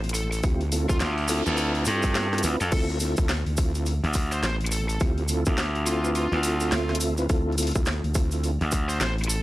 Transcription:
Already playing: A1
0.04 open hi-hat
0.09 closed hi-hat
0.14 A4, open hi-hat, cabasa
0.31 A4, open hi-hat, cabasa
0.43 D2 C4 E4 F4 G4, kick, open hi-hat, noise sweep, cabasa
0.61 open hi-hat
0.72 C4 E4 F4 A4, open hi-hat, cabasa
0.89 D2 C4 E4 F4 A4, kick, open hi-hat, cabasa
1.00 D2 F4, snare, open hi-hat, cabasa
1.18 open hi-hat
1.28 C4 E4 F4 A4, snare, open hi-hat, cabasa
1.46 D2 C4 E4 F4 A4 B4, cabasa
1.57 A4, open hi-hat, cabasa
1.75 open hi-hat
1.85 G2 C4 E4 F4 A4, open hi-hat, cabasa
2.03 kick, open hi-hat, cabasa
2.14 snare, open hi-hat, cabasa
2.32 C4 E4 F4 A4, cross-stick, snare, open hi-hat
2.38 closed hi-hat
2.43 D2 C4 E4 F4 B4, open hi-hat, cabasa
2.60 F2 A4, open hi-hat, cabasa
2.72 D2 C4 E4 F4 A4, kick, open hi-hat, crash, cabasa
2.89 open hi-hat
3.00 C4 E4 F4 A4, open hi-hat, cabasa
3.17 D2 C4 E4 F4 A4, kick, open hi-hat, cabasa
3.28 snare, open hi-hat, cabasa
3.46 D2, open hi-hat
3.57 C4 E4 F4 A4, kick, open hi-hat, cabasa
3.75 C4 E4 F4 A4, open hi-hat, cabasa
3.86 open hi-hat, cabasa
4.04 D2, open hi-hat
4.13 kick, cross-stick, open hi-hat, cabasa
4.32 C5, open hi-hat, cabasa
4.43 A1 C5, snare, open hi-hat, cabasa
4.61 open hi-hat
4.66 closed hi-hat
4.71 A4, open hi-hat, cabasa
4.89 A4, open hi-hat, cabasa
5.00 D2 C4 E4 F4 G4, kick, open hi-hat, cabasa
5.18 open hi-hat
5.28 C4 E4 F4 A4, open hi-hat, cabasa
5.45 D2 C4 E4 F4 A4, kick, open hi-hat, cabasa
5.58 snare, open hi-hat, cabasa
5.75 open hi-hat
5.86 C4 E4 F4 A4, open hi-hat, cabasa
6.04 C4 E4 F4 B4, cabasa
6.15 F4, open hi-hat, cabasa
6.32 D2, open hi-hat
6.43 C4 E4 F4 A4, open hi-hat, cabasa
6.60 C4 F4 A4 E5, open hi-hat, cabasa
6.71 D2, snare, open hi-hat, cabasa
6.89 cross-stick, snare, open hi-hat
6.95 closed hi-hat
7.00 open hi-hat, cabasa
7.17 C4 E4 F4 B4, open hi-hat, cabasa
7.29 D2 C4 E4 F4 A4, kick, open hi-hat, cabasa
7.52 open hi-hat
7.58 C4 E4 F4 A4, open hi-hat, cabasa
7.62 open hi-hat
7.67 open hi-hat
7.71 open hi-hat, cabasa
7.75 D2 C4 E4 F4 A4, kick
7.85 snare, open hi-hat, cabasa
8.04 D2, open hi-hat
8.14 C4 E4 F4 A4, kick, open hi-hat, cabasa
8.31 C4 E4 F4 A4, open hi-hat, cabasa
8.44 open hi-hat, cabasa
8.61 D2, open hi-hat
8.71 kick, cross-stick, open hi-hat, cabasa
8.89 C5, open hi-hat, cabasa
9.00 A1 C5, snare, open hi-hat, cabasa
9.18 open hi-hat
9.24 closed hi-hat
9.29 A4, open hi-hat, cabasa

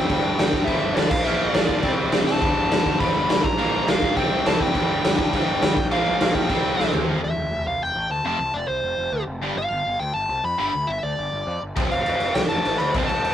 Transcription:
0.07 G1 G2 D3 G3 G5, kick, crash
0.25 G1
0.39 G1 G2 D3 G3, snare, crash
0.53 G1, kick
0.65 G1 G2 D3 G3 E5, kick, crash
0.82 G1
0.94 G1 G2 D3 G3 D5, snare, crash
1.10 A#1 F5, kick, crash
1.24 A#1 A#2 F3 A#3 E5, crash
1.39 A#1 D5
1.54 A#1 A#2 F3 A#3, snare, crash
1.69 A#1, kick
1.83 C2 C3 G3 C4, kick, crash
1.97 C2
2.12 C2 C3 G3 C4, snare, crash
2.26 C2 A5, snare
2.42 G1 G2 D3 G3, kick, crash
2.56 G1
2.70 G1 G2 D3 G3, snare, crash
2.86 G1, kick
2.99 G1 G2 D3 G3 B5, kick, crash
3.14 G1
3.28 G1 G2 D3 G3, snare, crash
3.44 A#1 A#5, kick
3.58 A#1 A#2 F3 A#3, crash
3.74 A#1
3.87 A#1 A#2 F3 A#3 F5, snare, crash
4.02 A#1, kick
4.16 C2 C3 G3 C4 G5, kick, crash
4.31 C2
4.45 C2 C3 G3 C4 A5, snare, crash
4.60 F#1 G5, kick
4.74 G1 G2 D3 G3, kick, crash
4.89 G1
5.04 G1 G2 D3 G3, snare, crash
5.18 G1 G5, kick
5.33 G1 G2 D3 G3, kick, crash
5.48 G1
5.62 G1 G2 D3 G3, snare, crash
5.76 A#1, kick
5.91 A#1 A#2 F3 A#3 F5, crash
6.06 A#1
6.20 A#1 A#2 F3 A#3, snare, crash
6.35 A#1 G5, kick
6.50 C2 C3 G3 C4, kick, crash
6.64 C2
6.78 C2 C3 G3 C4, snare
6.93 E2, floor tom
7.08 F1 F2 C3 F3
7.22 F1 E5
7.37 F1
7.51 F1
7.67 C2 F5
7.81 F1 G5
7.96 A1
8.10 D2 A5
8.24 F1 F2 C3 F3 A5
8.39 C2
8.54 F1 D5
8.68 C2 C5
8.82 F1
8.98 F1
9.12 D2
9.26 F1
9.41 G1 G2 D3 G3
9.56 G1 F5
9.71 G1
9.86 G1
10.00 D2 G5
10.14 G1 A5
10.29 C2
10.44 F2 B5
10.58 G1 G2 D3 G3 B5
10.74 D2
10.87 G1 E5
11.03 D2 D5
11.18 G1
11.32 G1
11.47 F2
11.62 G1
11.76 F1 F2 C3 F3, kick, crash
11.90 F1 F5, crash
12.05 F1, crash
12.20 F1, crash
12.34 C2 G5, snare, crash
12.49 F1 A5, crash
12.65 A1, crash
12.78 D2 B5, crash
12.94 F1 F2 C3 F3, kick, crash
13.07 C2 A5, crash
13.23 F1, crash

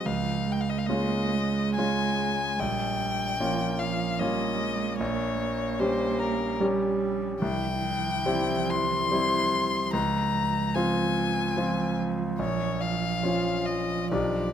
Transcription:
0.05 C#2 F3 F5
0.46 G#3
0.52 G5
0.61 F5
0.70 D#5
0.78 F5
0.86 G#3 A#3 C#4 F4 D#5
1.33 G#3
1.76 G#3 C#4 F4 G#5
2.59 A#1 G3 G5
3.40 F3 A#3 C#4 F4
3.79 F3 F5
4.20 G3 A#3 C#4 F4 D#5
4.61 G#3
4.99 A#1 A#3 C#5
5.40 A#3
5.79 G3 C#4 G4 C5
6.19 A#4
6.60 G3 C#4 G4
7.41 C2 E3 G5
8.26 G3 C4 E4
8.69 C6
9.11 G3 C4 E4
9.92 C#2 F3 A#5
10.75 F3 C4 F4 G#5
11.57 F3 C4 F4
12.39 A#1 C#5
12.81 F5
13.23 F3 C#4 F4
13.66 D#5
14.12 B1 F3 D4 G4 D5

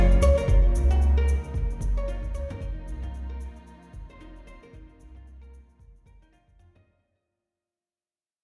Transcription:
Already playing: F#1 C#3 F#3 A#3 F5
0.11 shaker
0.21 C#2 C#5, shaker
0.38 A#4, shaker
0.48 F#1 D#4 F4, kick, shaker
0.75 C#2, shaker
0.91 F#4, shaker
1.02 shaker
1.17 A#4
1.28 shaker
1.44 shaker
1.54 kick, shaker
1.70 shaker
1.81 F#1, kick, shaker
1.97 C#5, shaker
2.08 F4, shaker
2.23 kick, shaker
2.34 C#2 C#5, shaker
2.50 A#4, frame drum, shaker
2.60 F1 C3 F3 A#3 D#4 F4, kick, shaker
2.88 C2, shaker
3.02 F4, frame drum, shaker
3.14 shaker
3.29 A#4
3.40 shaker
3.56 shaker
3.67 shaker
3.83 shaker
3.93 F1, kick, shaker
4.09 C5, shaker
4.21 D#4, shaker
4.36 shaker
4.47 D#1 C5, shaker
4.63 A#4, shaker
4.73 F1 D#4, kick, shaker
4.89 shaker
5.00 C2, shaker
5.15 F4, frame drum, shaker
5.27 shaker
5.41 A#4, shaker
5.54 shaker
5.69 shaker
5.79 kick, shaker
5.96 shaker
6.06 A#4, kick, shaker
6.22 D#4, shaker
6.32 F4, shaker
6.48 kick, shaker
6.59 F2 F4, shaker
6.75 D#5, frame drum, shaker

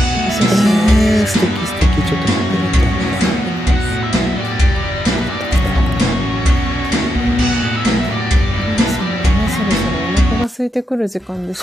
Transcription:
Already playing: B2 F#3 B3 D4 F#4 F#5
0.17 A3
0.29 E4 E5
0.41 B2 F#3, snare, ride bell
0.64 B2 F#3 A3 B3 D4 F#4 G4 D5
0.87 G2 D3 G3 B3 D4 G4, kick, ride bell
1.11 D4
1.34 G2 D4 G4 B4, snare, ride bell
1.56 G2 D3 G3 B3 D4 E4 G4 D5
1.81 F#2 C#3 F#3 A3 C#4 F#4 C#5, kick, ride bell
2.04 E3 C#4 C#5
2.27 F#2 F#3, snare, ride bell
2.50 F#2 C#3 E3 F#3 A3 C#4 F#4
2.73 B1 B2 F#3 B3 D4 F#4, kick, ride bell
2.97 D4, snare
3.20 D2 F#4, snare, ride bell
3.43 B2 F#3 B3 D4 F#4
3.66 B1 B2 F#3 B3 D4 F#4, kick, ride bell
3.70 F#4 F#5
3.90 A2
4.03 E4 E5
4.13 B1 F#3, snare, ride bell
4.36 A2 B2 F#3 B3 D4 F#4 D5
4.40 G4
4.59 G1 G2 D3 G3 B3 D4 G4, kick, ride bell
4.83 D4
5.05 B1 D4 G4 B4, snare, ride bell
5.28 G2 D3 G3 B3 D4 E4 G4 D5
5.51 F#1 F#2 C#3 F#3 A3 C#4 F#4 C#5, kick, ride bell
5.75 E2 C#4 C#5, kick
5.98 F#1 F#3, snare, ride bell
6.21 A1 F#2 C#3 F#3 A3 C#4 F#4
6.44 B1 B2 F#3 B3 D4 F#4, kick, ride bell
6.68 D4
6.91 D2 F#4, snare, ride bell
7.15 B2 F#3 B3 D4 F#4, kick
7.27 kick
7.38 B1 B2 F#3 B3 D4 F#4 B4, kick, crash
7.43 F#5
7.62 A2
7.75 E4 E5
7.85 B1 F#3, snare, ride bell
8.07 A2 F#3 B3 D4 F#4 G4
8.11 B2 D5
8.31 G1 G2 D3 G3 B3 D4 G4 B4, kick, ride bell
8.53 D4 E4 D5
8.77 B1 D4 G4 B4, snare, ride bell
9.00 G2 D3 G3 B3 D4 E4 G4 D5
9.23 F#1 F#2 C#3 F#3 A3 C#4 F#4 A4 C#5, kick, ride bell
9.46 E2 C#4 C#5
9.70 F#1 F#3, snare, ride bell
9.93 E2 F#2 C#3 F#3 A3 C#4 F#4
10.16 B1 B2 D3 F#3 B3 D4 F#4 B4, kick, ride bell
10.41 D4

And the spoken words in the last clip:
お写真をえー、素敵素敵。ちょっと待って、見たい見たい。どこだどこだ？いやーもう、あれですもんね。そろそろお腹が空いてくる時間ですね。